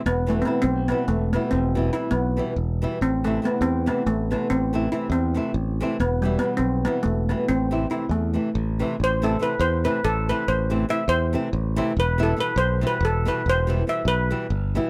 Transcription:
<<
  \new Staff \with { instrumentName = "Steel pan" } { \time 7/8 \key a \minor \tempo 4 = 141 b8 a16. c'32 b8 c'8 b8 a8 b8 | c'4 e'8 b4. r8 | c'8 a8 b8 c'8 b8 a8 b8 | c'4 e'8 c'4. r8 |
b8 g8 b8 c'8 b8 a8 b8 | c'4 e'8 a4. r8 | c''8 a'8 b'8 c''8 b'8 a'8 b'8 | c''4 e''8 c''4. r8 |
b'8 a'8 b'8 c''8 b'8 a'8 b'8 | c''4 e''8 b'4. r8 | }
  \new Staff \with { instrumentName = "Nylon-string guitar" } { \clef bass \time 7/8 \key a \minor r8 <b, e g b e'>8 <b, e g b e'>8 r8 <b, e g b e'>8 r8 <b, e g b e'>8 | r8 <b, e g b e'>8 <b, e g b e'>8 r8 <b, e g b e'>8 r8 <b, e g b e'>8 | r8 <c e a c' e'>8 <c e a c' e'>8 r8 <c e a c' e'>8 r8 <c e a c' e'>8 | r8 <c e a c' e'>8 <c e a c' e'>8 r8 <c e a c' e'>8 r8 <c e a c' e'>8 |
r8 <b, e g b e'>8 <b, e g b e'>8 r8 <b, e g b e'>8 r8 <b, e g b e'>8 | r8 <c e a c' e'>8 <c e a c' e'>8 r8 <c e a c' e'>8 r8 <c e a c' e'>8 | r8 <c e a c' e'>8 <c e a c' e'>8 r8 <c e a c' e'>8 r8 <c e a c' e'>8 | r8 <c e a c' e'>8 <c e a c' e'>8 r8 <c e a c' e'>8 r8 <c e a c' e'>8 |
r8 <b, e g b e'>8 <b, e g b e'>8 r8 <b, e g b e'>8 r8 <b, e g b e'>8 | r8 <b, e g b e'>8 <b, e g b e'>8 r8 <b, e g b e'>8 r8 <b, e g b e'>8 | }
  \new Staff \with { instrumentName = "Fingered electric bass" } { \clef bass \time 7/8 \key a \minor e,,4. b,,4 e,,4 | e,,4. b,,4 e,,4 | a,,4. e,4 a,,4 | a,,4. e,4 a,,4 |
e,,4. b,,4 e,,4 | a,,4. e,4 a,,4 | a,,4. e,4 a,,4 | a,,4. e,4 a,,4 |
e,,4. b,,4 e,,4 | e,,4. b,,4 g,,4 | }
>>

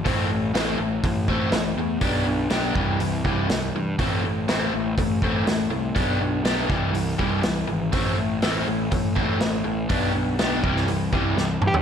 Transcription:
<<
  \new Staff \with { instrumentName = "Lead electric guitar" } { \time 4/4 \key a \minor \tempo 4 = 122 r1 | r1 | r1 | r1 |
r1 | r2. r8 g'8 | }
  \new Staff \with { instrumentName = "Overdriven electric guitar" } { \clef bass \time 4/4 \key a \minor <a, a c'>8 <a, a>8 <a, a c'>8 <a, a>8 <a, a>8 <a, a c'>8 <a, a>8 <a, a>8 | <b d' g'>8 <b d'>8 <b d' g'>8 <c e g>8 <c e>8 <c e g>8 <c e>8 <c e>8 | <a, a c'>8 <a, a>8 <a, a c'>8 <a, a>8 <a, a>8 <a, a c'>8 <a, a>8 <a, a>8 | <b d' g'>8 <b d'>8 <b d' g'>8 <c e g>8 <c e>8 <c e g>8 <c e>8 <c e>8 |
<a, a c'>8 <a, a>8 <a, a c'>8 <a, a>8 <a, a>8 <a, a c'>8 <a, a>8 <a, a>8 | <b d' g'>8 <b d'>8 <b d' g'>8 <c e g>8 <c e>8 <c e g>8 <c e>8 <c e>8 | }
  \new Staff \with { instrumentName = "Picked electric bass" } { \clef bass \time 4/4 \key a \minor a,,8 a,,8 a,,8 a,,8 a,,8 a,,8 a,,8 e,8 | b,,8 b,,8 b,,8 c,8 c,8 c,8 c,8 g,8 | a,,8 a,,8 a,,8 a,,8 a,,8 a,,8 a,,8 c,8 | b,,8 b,,8 b,,8 c,8 c,8 c,8 c,8 gis,,8 |
a,,8 a,,8 a,,8 a,,8 a,,8 a,,8 a,,8 a,,8 | b,,8 b,,8 b,,8 c,8 c,8 c,8 c,8 g,8 | }
  \new DrumStaff \with { instrumentName = "Drums" } \drummode { \time 4/4 <hho bd>4 <hho sn>4 <hho bd>8 bd8 <hho sn>4 | <hho bd>4 <hho sn>8 bd8 hho8 bd8 <hho sn>4 | <hho bd>4 <hho sn>4 <hho bd>8 bd8 <hho sn>4 | <hho bd>4 <hho sn>8 bd8 hho8 bd8 <hho sn>4 |
<hho bd>4 <hho sn>4 <hho bd>8 bd8 <hho sn>4 | <hho bd>4 <hho sn>8 bd16 sn16 hho8 bd8 sn8 toml16 tomfh16 | }
>>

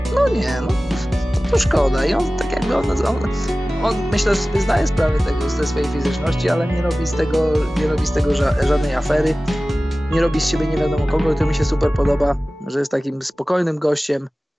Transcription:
<<
  \new Staff \with { instrumentName = "Steel-string acoustic guitar" } { \time 4/4 \key fis \minor \tempo 4 = 140 b'8 a'8 b'8 cis''4 d''4. | fis'8 e'8 fis'4 gis'2 | fis'8 e'8 fis'8 gis'4 a'4. | fis'8 e'8 fis'4 cis''2 |
b'8 a'8 b'8 cis''4 d''4. | fis'8 e'8 fis'4 gis'2 | fis'8 e'8 fis'8 gis'4 a'4. | a'8 r2. r8 | }
  \new Staff \with { instrumentName = "String section" } { \clef bass \time 4/4 \key fis \minor << { r1 | <fis fis'>1~ | <fis fis'>1~ | <fis fis'>1~ |
<fis fis'>1 | r1 | r1 | r1 | } \\ { r1 | <cis a>1~ | <cis a>1 | <d b>1~ |
<d b>1 | r1 | r1 | r1 | } >> }
  \new Staff \with { instrumentName = "Clean electric guitar" } { \clef bass \time 4/4 \key fis \minor <b, b d'>8 d8 b,8 fis8 b,8 b4 d'8 | fis,8 cis8 fis,8 fis8 fis,8 a4 cis'8 | fis,8 cis8 fis,8 fis8 fis,8 a4 cis'8 | b,8 d8 b,8 fis8 b,8 b4 d'8 |
b,8 d8 b,8 fis8 b,8 b4 d'8 | cis8 fis8 cis8 a8 cis8 cis'4 cis''8 | cis8 fis8 cis8 a8 cis8 cis'4 cis''8 | <cis fis a cis'>8 r2. r8 | }
  \new Staff \with { instrumentName = "808-style bass" } { \clef bass \time 4/4 \key fis \minor b,,4. a,,4 b,,8 b,,8 b,,16 b,,16 | fis,,2~ fis,,8 cis,4 fis,,8~ | fis,,4. fis,,4 fis,,8 fis,,8 fis,,16 fis,,16 | b,,2~ b,,8 b,4 b,,8~ |
b,,4. a,,4 b,,8 b,,8 b,,16 b,,16 | fis,,2~ fis,,8 cis,4 fis,,8~ | fis,,4. fis,,4 fis,,8 fis,,8 fis,,16 fis,,16 | fis,,4 r2. | }
  \new DrumStaff \with { instrumentName = "Drums" } \drummode { \time 4/4 hh4 hh8 <hho bd>8 <hh sn>8 <hh bd>8 <hh bd>16 sn16 <hho bd>16 bd16 | <hh bd>8 hh8 hh8 hh8 <hh sn>8 <hh bd>8 hh4 | hh4 hh8 <hh bd>8 \tuplet 3/2 { <hh sn>16 r16 r16 <hh bd>16 hh16 hh16 } <hh bd>8 <hh bd>16 bd16 | <hh bd>8 hh8 hh8 hh8 <hh sn>8 <hh bd>8 hh4 |
hh4 hh8 <hho bd>8 <hh sn>8 <hh bd>8 <hh bd>16 sn16 <hho bd>16 bd16 | <cymc hh bd>8 hh8 hh8 hh8 <hh sn>8 <hh bd>8 hh4 | hh4 hh8 <hh bd>16 ss16 \tuplet 3/2 { <hh sn>16 r16 r16 <hh bd>16 hh16 hh16 } <hh bd>8 <hh bd>16 bd16 | <hho sn tomfh>4 r4 r4 r4 | }
>>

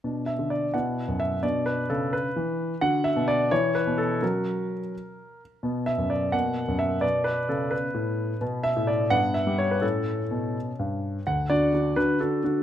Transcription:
<<
  \new Staff \with { instrumentName = "Grand piano" } { \time 6/8 \key b \minor \tempo 4. = 86 << { r8 e''8 d''8 fis''4 e''8 | d''8 b'8 a'8 b'4. | fis''8 e''8 d''8 cis''8 b'8 a'8 | ais'2~ ais'8 r8 |
r8 e''8 d''8 fis''4 e''8 | d''8 b'8 a'8 b'4. | \key d \major r8 e''8 d''8 fis''8 e''8 cis''16 b'16 | a'4. r4. |
fis''8 d''4 b'8 a'4 | } \\ { d'4. e'4. | d'2. | fis'4. e'4. | r2. |
b4. ais4. | b2. | b4. b4. | cis'2. |
r2. | } >> }
  \new Staff \with { instrumentName = "Grand piano" } { \clef bass \time 6/8 \key b \minor b,8. d8. b,8. fis,8. | b,4 cis4 e4 | d8. b,8. e8. b,8. | <fis cis' fis'>4. r4. |
b,8. fis,8. b,8. fis,8. | b,4 cis4 a,4 | \key d \major b,8. a,8. g,8. g8. | a,4 b,4 g,4 |
d,8 <d d' fis'>8 <d d' fis'>8 <d d' fis'>8 <d d' fis'>8 <d d' fis'>8 | }
>>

